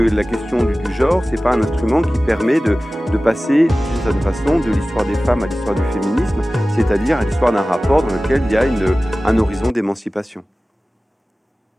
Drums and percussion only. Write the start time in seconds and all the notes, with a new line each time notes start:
0.08 kick, shaker
0.22 shaker
0.34 cross-stick, shaker
0.48 shaker
0.59 kick, shaker
0.74 shaker
0.85 cross-stick, shaker
1.00 shaker
1.11 kick, shaker
1.26 shaker
1.37 shaker
1.52 shaker
1.63 kick, shaker
1.78 shaker
1.89 shaker
2.04 cross-stick, shaker
2.14 kick, shaker
2.29 shaker
2.40 cross-stick, shaker
2.55 shaker
2.66 kick, shaker
2.81 shaker
2.92 shaker
3.07 kick, shaker
3.70 kick, crash, shaker
3.85 shaker
3.96 open hi-hat, shaker
4.10 cross-stick, shaker
4.21 kick, shaker
4.36 shaker
4.47 cross-stick, open hi-hat, shaker
4.62 shaker
4.73 kick, shaker
4.88 shaker
4.99 cross-stick, open hi-hat, shaker
5.14 shaker
5.25 kick, shaker
5.40 shaker
5.51 open hi-hat, shaker
5.66 shaker
5.77 kick, shaker
5.92 shaker
6.02 open hi-hat, shaker
6.17 cross-stick, shaker
6.28 kick, shaker
6.43 shaker
6.54 cross-stick, open hi-hat, shaker
6.69 shaker
6.80 kick, shaker
6.95 shaker
7.06 open hi-hat, shaker
7.21 shaker
7.32 kick, shaker
7.47 cross-stick, shaker
7.58 cross-stick, open hi-hat, shaker
7.73 shaker
7.83 kick, shaker
7.98 shaker
8.09 open hi-hat, shaker
8.24 cross-stick, shaker
8.35 kick, shaker
8.50 shaker
8.61 cross-stick, open hi-hat, shaker
8.76 shaker
8.87 kick, shaker
9.02 shaker
9.13 cross-stick, open hi-hat, shaker
9.28 shaker
9.39 kick, shaker
9.54 shaker
9.64 open hi-hat, shaker